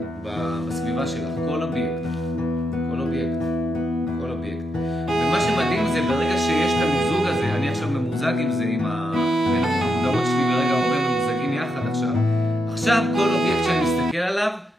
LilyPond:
<<
  \new Staff \with { instrumentName = "Fiddle" } { \time 6/8 \key e \major \tempo 4. = 59 r2. | r2. | r4. gis'8. fis'16 e'8 | gis'2~ gis'8 r8 |
r4. e'8. a'16 gis'8 | fis'2~ fis'8 r8 | r4. gis'8. fis'16 e'8 | }
  \new Staff \with { instrumentName = "Steel-string acoustic guitar" } { \time 6/8 \key e \major << { r4 b8 e'4 b8 | r4 b8 e'4 b8 | e'4 b8 e'8 e'8 b8 | e'4 b2 |
e'4 b8 b8 b8 e'8 | e'4 b2 | e'4 b8 e'8 e'8 b8 | } \\ { r8 e4. e4 | e,8 e4. e4 | e,4 e4 b,4 | e,4 e8 fis,8 gis,8 a,8 |
b,4 e4 fis,4 | b,4 e8 r8 cis8 b,8 | a,4 e4 e,4 | } >> }
>>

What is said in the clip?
ב, בסביבה שלך, כל אובייקט, כל אובייקט, כל אובייקט. ומה שמדהים זה ברגע שיש את המיזוג הזה, אני עכשיו ממוזג עם זה, עם ה... בין המודעות שלי ורגע ההווה ממוזגים יחד עכשיו, עכשיו כל אובייקט שאני מסתכל עליו